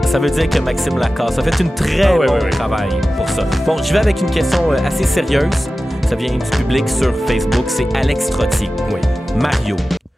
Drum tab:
HH |x-xxxxxxx-xxxxxx|x-xxx-xxx-xxxxxx|x-xxx-xxx-xxxxxx|x-xxx-xxx-xxxxxx|
CP |----x-------x---|----x-----x-x---|----x-------x---|----x-----x-x---|
SD |----------------|----------------|----------------|----------------|
BD |o--oo---o---o---|o---o---o---o---|o--oo---o---o---|o---o---o---o---|

HH |xxxxxxxxxxxxxxxx|
CP |----x-------x---|
SD |--------------oo|
BD |o--oo---o---o---|